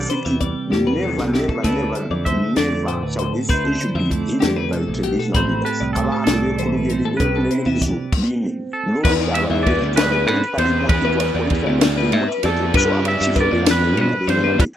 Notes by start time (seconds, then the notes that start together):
Already playing: C3 E3 C4 G4 D5
0.10 B4 C5, closed hi-hat
0.25 E2 E5
0.41 G3 D5, kick, closed hi-hat
0.72 E2 G4, snare
0.87 B4, high tom
1.03 C3 A4
1.18 C2, snare
1.34 E4 G4, snare
1.48 A4, kick
1.63 D2 D3 E4 A4 B4, kick, closed hi-hat, splash
1.95 E4 A4, closed hi-hat
2.11 F2 D5
2.25 A3 C5 E5, kick, closed hi-hat
2.42 A4
2.56 F2 D5, snare, closed hi-hat
2.88 A2 C5, closed hi-hat
3.03 D2 B4
3.19 C5, closed hi-hat
3.33 A4
3.49 D2 D3 E4 B4 C5, kick, closed hi-hat
3.65 A4
3.79 E4 C5, closed hi-hat
3.95 F2 E5
4.10 A3 D5, kick, closed hi-hat
4.40 F2 G4, snare, closed hi-hat
4.45 D3
4.56 B4
4.72 C3 A4, closed hi-hat
4.88 B1
5.03 B2 G4, closed hi-hat
5.19 A4
5.34 A1 A2 A3 C4 G4 C5 B5, kick, closed hi-hat
5.65 G4 A4 B4, closed hi-hat
5.80 C2 D5
5.93 A4 C5, kick, closed hi-hat
5.98 A3
6.12 A4
6.24 C2 A4 D5, snare, closed hi-hat
6.58 E3 C5, closed hi-hat
6.74 B1 B4
6.90 C4 C5, closed hi-hat
7.05 A4
7.17 C2 C3 B4, kick, closed hi-hat
7.21 G4
7.36 A4
7.51 E4 C5, closed hi-hat
7.66 E2 G4 E5
7.82 D5, kick, closed hi-hat
8.12 kick, crash
8.73 A4
9.04 E2 B3 E4 G#4 B4 D5, kick, crash
9.21 D5
9.34 B3 E4 G#4 D5 E5, ride
9.50 E2 E5
9.63 B3 B4 D5, kick, ride
9.67 E4 G#4 D5
9.81 D2 D5
9.96 E4 G#4 B4 D5, snare, ride
10.00 B3
10.12 B4
10.27 G#2 B4 C5, ride
10.43 B4
10.58 E2 B3 E4 G#4 C5 D5, ride
10.73 B4
10.89 E2 B3 E4 G#4 B4 D5, kick, ride
11.05 B4
11.20 B3 E4 G#4 D5, ride
11.35 E2 D5
11.50 B3 E4 G#4 B4 D5, kick, ride
11.66 D2 D5
11.81 B3 E4 G#4 D5, snare, ride
11.97 B4
12.12 G#2 E5, ride
12.28 B4
12.43 F2 B3 E4 G#4 A4 D5, ride
12.60 B4
12.74 G2 D4 F4 B4 D5, kick, ride
12.90 D5
13.05 D4 F4 B4 D5 E5, ride
13.21 G2 E5
13.36 D4 F4 B4 D5, kick, ride
13.40 D5
13.51 F2 D5
13.66 D4 F4 B4 D5, snare, ride
13.71 B4
13.82 B4
13.97 B2 C5, ride
14.01 B4
14.13 B4
14.28 G2 D4 F4 B4 C5 D5, ride
14.44 B4
14.58 G2 D4 F4 B4 D5, kick, ride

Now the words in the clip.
sithi never never never never shall this issue be heeded by traditional leaders. Kabahambe beyokhulukela beyokhulekela izulu line. Lolu daba ngele it was a politically it was politically motivated so ama-chief bengangena endabeni yona le